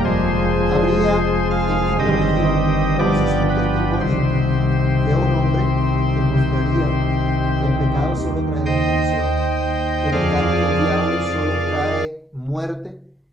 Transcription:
<<
  \new Staff \with { instrumentName = "Pipe organ" } { \time 4/4 \key c \minor \tempo 4 = 61 c''4. f''8 ees''4 d''8 b'8 | c''2.~ c''8 r8 | r8 <c'' ees'' g''>4. <aes' d'' f''>2 | }
  \new Staff \with { instrumentName = "Pipe organ" } { \clef bass \time 4/4 \key c \minor <f,, f, f aes aes'>2 <g,, g, ees c' g'>4 <g,, g, f b g'>4 | <c, c ees c' g'>1 | <ees, ees>4 ees,4 <f, f>4 f,4 | }
>>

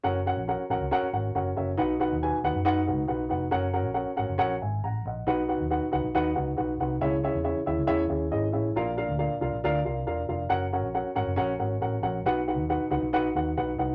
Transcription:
<<
  \new Staff \with { instrumentName = "Upright piano" } { \time 4/4 \key fis \mixolydian \tempo 4 = 138 << { r1 | r1 | r2 r8 <e'' gis''>8 <fis'' ais''>8 <dis'' fis''>8~ | <dis'' fis''>8 r2. r8 |
r1 | r1 | r1 | r1 | } \\ { <cis' fis' ais' fis''>8 <cis' fis' ais' fis''>8 <cis' fis' ais' fis''>8 <cis' fis' ais' fis''>8 <cis' fis' ais' fis''>8 <cis' fis' ais' fis''>8 <cis' fis' ais' fis''>8 <cis' fis' ais' e''>8 | <dis' fis' b' fis''>8 <dis' fis' b' fis''>8 <dis' fis' b' gis''>8 <dis' fis' b' fis''>8 <dis' fis' b' fis''>8 <dis' fis' b' fis''>8 <dis' fis' b' fis''>8 <dis' fis' b' fis''>8 | <cis' fis' ais' fis''>8 <cis' fis' ais' fis''>8 <cis' fis' ais' fis''>8 <cis' fis' ais' fis''>8 <cis' fis' ais' fis''>8 r4. | <dis' fis' b' fis''>8 <dis' fis' b' fis''>8 <dis' fis' b' fis''>8 <dis' fis' b' fis''>8 <dis' fis' b' fis''>8 <dis' fis' b' fis''>8 <dis' fis' b' fis''>8 <dis' fis' b' fis''>8 |
<cis' e' gis' e''>8 <cis' e' gis' e''>8 <cis' e' gis' e''>8 <cis' e' gis' e''>8 <cis' e' gis' e''>8 <cis' e' gis' e''>8 <cis' e' gis' dis''>8 <cis' e' gis' e''>8 | <d' eis' ais' eis''>8 <d' eis' ais' eis''>8 <d' eis' ais' eis''>8 <d' eis' ais' eis''>8 <d' eis' ais' eis''>8 <d' eis' ais' eis''>8 <d' eis' ais' eis''>8 <d' eis' ais' eis''>8 | <cis' fis' ais' fis''>8 <cis' fis' ais' fis''>8 <cis' fis' ais' fis''>8 <cis' fis' ais' fis''>8 <cis' fis' ais' fis''>8 <cis' fis' ais' fis''>8 <cis' fis' ais' fis''>8 <cis' fis' ais' fis''>8 | <dis' fis' b' fis''>8 <dis' fis' b' fis''>8 <dis' fis' b' fis''>8 <dis' fis' b' fis''>8 <dis' fis' b' fis''>8 <dis' fis' b' fis''>8 <dis' fis' b' fis''>8 <dis' fis' b' fis''>8 | } >> }
  \new Staff \with { instrumentName = "Upright piano" } { \clef bass \time 4/4 \key fis \mixolydian r1 | b,4. r2 r8 | r1 | b,4. r2 r8 |
cis4. r2 r8 | ais,4. r2 r8 | r1 | b,4. r2 r8 | }
  \new Staff \with { instrumentName = "Fingered electric bass" } { \clef bass \time 4/4 \key fis \mixolydian fis,,8. ais,,8 r16 ais,,16 cis,16 r8 gis,,8 fis,,8 fis,,8 | b,,8. dis,8 r16 dis,16 fis,8. cis,8 b,,8 eis,,8 | fis,,8. ais,,8 r16 gis,,16 fis,,16 ais,,8 gis,,8 a,,8 ais,,8 | b,,8. dis,8 r16 cis,16 b,,16 dis,8 cis,8 b,,8 bis,,8 |
cis,8. e,8 r16 dis,16 cis,16 e,8 dis,8 gis,,8 a,,8 | ais,,8. d,8 r16 bis,,16 ais,,16 d,8 bis,,8 e,,8 eis,,8 | fis,,8. ais,,8 r16 gis,,16 fis,,16 ais,,8 gis,,8 a,,8 ais,,8 | b,,8. dis,8 r16 cis,16 b,,8. dis,8 b,,8 bis,,8 | }
>>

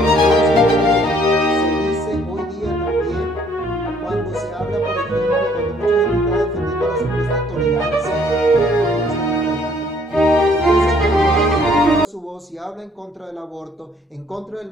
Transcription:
<<
  \new Staff \with { instrumentName = "Violin section" } { \time 2/4 \key ees \major \tempo 4 = 120 bes''16 aes''16 g''8 f''16 g''16 f''8 | ees''4. r8 | \key ees \minor r8 bes''8 r8 bes''8 | r8 bes''8 r8 bes''8 |
r8 ces'''8 r8 bes''8 | r8 ces'''8 r8 ces'''8 | r8 bes''8 r8 bes''8 | r8 ces'''8 r8 bes''8 |
bes''4 bes''4 | bes''4. r8 | \key ees \major bes''4 bes''4 | c'''4 bes''4 | }
  \new Staff \with { instrumentName = "Violin section" } { \time 2/4 \key ees \major << { g'2 | g'4. r8 | \key ees \minor r8 ges''8 r8 aes''8 | r8 ges''8 r8 ges''8 |
r8 ees''8 r8 ees''8 | r8 aes''8 r8 aes''8 | r8 f''8 r8 ees''8 | r8 aes''8 r8 aes''8 |
ges''4 f''4 | ges''4. r8 | \key ees \major g''2 | g''4 bes''4 | } \\ { bes4 d'4 | ees'4. r8 | r8 ges''8 r8 f''8 | r8 ees''8 r8 ees''8 |
r8 ees''8 r8 des''8 | r8 ees''8 r8 ees''8 | r8 d''8 r8 ees''8 | r8 ees''8 r8 f''8 |
ees''4 d''4 | ees''4. r8 | r2 | r2 | } >> }
  \new Staff \with { instrumentName = "Viola section" } { \time 2/4 \key ees \major bes'2 | g'4. r8 | \key ees \minor ees'8 ges'8 f'8 bes'16 aes'16 | ges'8 aes'16 ges'16 f'8 ees'8 |
aes'8 ces''8 bes'8 ees''16 des''16 | ces''8 des''16 ces''16 bes'8 aes'8 | f'8 aes'8 ges'8 ces''16 bes'16 | aes'8 ces''8 bes'8 ees''16 d''16 |
ges'8 bes'8 aes'8 f'8 | ees'4. r8 | \key ees \major g'4 f'4 | ees'4 d'4 | }
  \new Staff \with { instrumentName = "Cello section" } { \clef bass \time 2/4 \key ees \major ees4 bes,4 | ees,4. r8 | \key ees \minor ees,4 d,4 | ees,4 bes,4 |
aes,4 g,4 | aes,4 ees,4 | bes,4 ees4 | ces4 d4 |
ees4 bes,4 | ees,4. r8 | \key ees \major ees'8 g'8 f'8 bes'16 aes'16 | g'8 aes'16 g'16 f'8 ees'8 | }
  \new Staff \with { instrumentName = "Double bass section" } { \clef bass \time 2/4 \key ees \major ees,4 bes,,4 | ees,4. r8 | \key ees \minor ees,4 d,4 | ees,4 bes,,4 |
aes,,4 g,,4 | aes,,4 ees,4 | bes,,4 ees,4 | ces,4 d,4 |
ees,4 bes,,4 | ees,4. r8 | \key ees \major ees,4 d,4 | ees,4 g,,4 | }
>>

